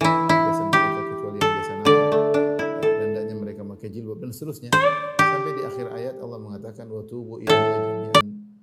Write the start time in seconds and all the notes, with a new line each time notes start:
0.01 E3 E4
0.29 E4
0.73 G4
1.41 A4
1.85 D3 D5
2.12 A3
2.34 D4
2.59 E4
2.83 A4
4.72 D5
5.19 G4
7.47 A2 A4
8.15 D5